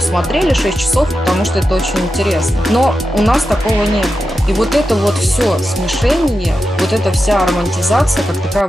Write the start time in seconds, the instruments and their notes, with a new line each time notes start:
Already playing: wobble bass E2, ambient pad E4 B4 F#5 G#5
0.07 closed hi-hat, ride
0.16 snare
0.24 wobble bass E1, closed hi-hat, ride
0.41 snare, closed hi-hat, ride
0.50 kick, snare, closed hi-hat
0.59 snare, closed hi-hat, ride
0.76 kick, closed hi-hat, ride
0.92 wobble bass E2, kick, closed hi-hat, ride
1.01 snare
1.10 snare, closed hi-hat, ride
1.28 snare, closed hi-hat, ride
1.36 closed hi-hat
1.45 wobble bass E2, snare, closed hi-hat, ride
1.61 wobble bass E1, kick, closed hi-hat, ride
1.71 snare
1.79 snare, closed hi-hat, ride
1.88 snare, closed hi-hat
1.96 snare, closed hi-hat, ride
2.14 wobble bass E2, snare, closed hi-hat, open hi-hat
2.23 snare
2.31 closed hi-hat, ride
2.40 snare
2.48 kick, closed hi-hat, ride
2.57 ride
2.66 snare, closed hi-hat, ride
2.74 snare, closed hi-hat
2.83 closed hi-hat, ride
2.91 snare
3.00 wobble bass E1, closed hi-hat, ride, noise sweep
3.17 snare, closed hi-hat, ride
3.26 kick, snare, closed hi-hat
3.34 snare, closed hi-hat, ride
3.43 ride
3.51 wobble bass E1, kick, snare, closed hi-hat
3.60 snare, closed hi-hat, ride
3.69 wobble bass G#1, kick, closed hi-hat, ride
3.77 snare
3.86 snare, closed hi-hat, ride
4.03 snare, closed hi-hat, ride
4.12 closed hi-hat
4.21 snare, closed hi-hat, ride
4.29 snare, closed hi-hat, ride
4.38 wobble bass F#1, ambient pad F#4 C#5 G#5 A5, kick, closed hi-hat, ride
4.47 snare
4.55 snare, closed hi-hat, ride
4.64 snare, closed hi-hat
4.72 snare, closed hi-hat, ride
4.89 wobble bass F#2, snare, closed hi-hat, open hi-hat
4.98 snare
5.07 closed hi-hat, ride
5.16 snare
5.24 kick, closed hi-hat, ride
5.32 ride
5.41 snare, closed hi-hat, ride
5.50 snare, closed hi-hat
5.58 closed hi-hat, ride
5.67 snare
5.76 wobble bass F#1, closed hi-hat, ride
5.93 snare, closed hi-hat, ride
6.02 kick, snare, closed hi-hat
6.10 snare, closed hi-hat, ride
6.27 kick, closed hi-hat, ride
6.45 wobble bass F#2, kick, closed hi-hat, ride
6.53 snare
6.62 snare, closed hi-hat, ride
6.79 snare, closed hi-hat, ride
6.88 closed hi-hat
6.96 wobble bass F#2, snare, closed hi-hat, ride
7.14 wobble bass F#1, kick, closed hi-hat, ride
7.23 snare
7.30 snare, closed hi-hat, ride
7.40 snare, closed hi-hat
7.48 snare, closed hi-hat, ride
7.65 wobble bass F#2, snare, closed hi-hat, open hi-hat
7.74 snare
7.83 closed hi-hat, ride
7.91 snare
8.00 kick, closed hi-hat, ride
8.09 ride
8.17 snare, closed hi-hat, ride
8.26 snare, closed hi-hat
8.34 closed hi-hat, ride
8.43 snare
8.52 wobble bass F#1, closed hi-hat, ride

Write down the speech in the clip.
смотрели 6 часов, потому что это очень интересно. Но у нас такого не было. И вот это вот все смешение, вот эта вся романтизация, как такая